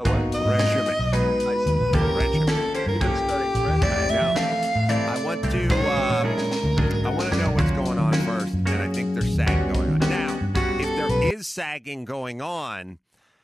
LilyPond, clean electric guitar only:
\new Staff \with { instrumentName = "Clean electric guitar" } { \time 7/8 \key dis \minor \tempo 4 = 111 <fis b dis' gis'>8 r8 <fis b dis' gis'>8 r8 <fis b dis' gis'>8 r4 | <eis ais cis' g'>8 r8 <eis ais cis' g'>8 <ais cis' g'>8 <eis ais cis' g'>8 r4 | <e a c' g'>8 r8 <e a c' g'>8 r8 <e a c' g'>8 r8 <e a c' g'>8 | <fis cis' d' gis'>8 r8 <fis cis' d' gis'>8 r8 <fis cis' d' gis'>8 r8 <fis cis' d' gis'>8 |
<ais cis' fis'>8 r8 <ais cis' fis'>8 r8 <ais cis' fis'>8 r4 | <g b cis' fis'>8 r8 <g b cis' fis'>8 <b cis' fis'>8 <g b cis' fis'>8 r4 | }